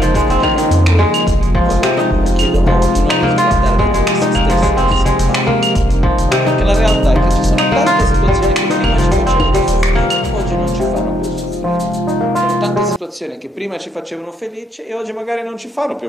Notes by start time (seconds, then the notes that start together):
Already playing: F1 C#3 F3 G#3 A#3 D#4 F4
0.02 F3, open hi-hat, shaker
0.15 G#3, kick, open hi-hat, shaker
0.29 F1 C4, open hi-hat, shaker
0.43 D#3, kick, claves
0.58 D#3, open hi-hat, shaker
0.70 F2, open hi-hat, shaker
0.86 finger snap, open hi-hat, shaker
0.99 G#3
1.14 open hi-hat, claves, shaker
1.26 F1 C3 G#3 F4, kick, open hi-hat, shaker
1.43 open hi-hat, shaker
1.55 F3, kick
1.70 F1, open hi-hat, shaker
1.83 C3, finger snap, open hi-hat, shaker
1.97 D#4, high bongo, shaker
2.11 F1, kick
2.26 open hi-hat, shaker
2.39 open hi-hat, claves, shaker
2.54 F1, shaker
2.66 F3, high bongo, high conga
2.82 open hi-hat, shaker
2.95 F1, open hi-hat, shaker
3.09 D#4, finger snap, open hi-hat, claves, shaker
3.23 A#3, high conga
3.38 F4, open hi-hat, shaker
3.50 F1 G4, kick, open hi-hat, shaker
3.66 open hi-hat, shaker
3.78 G#3, kick, low conga
3.94 F1 G#3, open hi-hat, shaker
4.07 finger snap, open hi-hat, shaker
4.21 D#4, open hi-hat, high bongo, shaker
4.35 F1 A#3, kick, claves
4.50 F3, open hi-hat, shaker
4.62 G#3, kick, open hi-hat, shaker
4.77 F1 C4, open hi-hat, shaker
4.91 kick, high bongo, claves
5.05 G#3, open hi-hat, high conga, shaker
5.19 F1, open hi-hat, shaker
5.34 finger snap, open hi-hat, shaker
5.47 A#3, high conga
5.63 open hi-hat, claves, shaker
5.75 F1 D#3 G3 D#4, kick, open hi-hat, shaker
5.90 open hi-hat, shaker
6.03 F3, kick
6.18 F1, open hi-hat, shaker
6.31 C3, finger snap, open hi-hat, shaker
6.47 D#4, high bongo, shaker
6.59 F1, kick
6.74 open hi-hat, shaker
6.88 open hi-hat, claves, shaker
7.03 F1, shaker
7.16 F3, high bongo, high conga
7.31 open hi-hat, shaker
7.44 F1, open hi-hat, shaker
7.58 D#4, finger snap, open hi-hat, claves, shaker
7.72 A#3, high conga
7.86 F4, open hi-hat, shaker
8.00 F1 F4, kick, open hi-hat, shaker
8.14 open hi-hat, shaker
8.28 G3, kick, low conga
8.42 F1 G3, open hi-hat, shaker
8.56 finger snap, open hi-hat, shaker
8.70 D#4, open hi-hat, high bongo, shaker
8.83 F1 A#3, kick, claves
8.98 F3, open hi-hat, high conga, shaker
9.11 G3, kick, open hi-hat, shaker
9.26 F1 C4, open hi-hat, shaker
9.40 kick, high bongo, claves
9.54 G3, open hi-hat, high conga, shaker
9.68 D#1, open hi-hat, shaker
9.83 finger snap, open hi-hat, shaker
9.95 A#3, high conga
10.10 open hi-hat, claves, shaker
10.24 C3 F3 G#3 F4, impact, shaker
10.40 shaker
10.51 F3
10.68 shaker
10.80 C3, shaker
10.95 D#4, shaker
11.24 shaker
11.38 shaker
11.52 shaker
11.64 F3
11.80 shaker
11.94 shaker
12.07 D#4, shaker
12.21 A#3
12.35 F4, shaker
12.49 shaker
12.64 shaker
12.76 G#3
12.91 G#3, shaker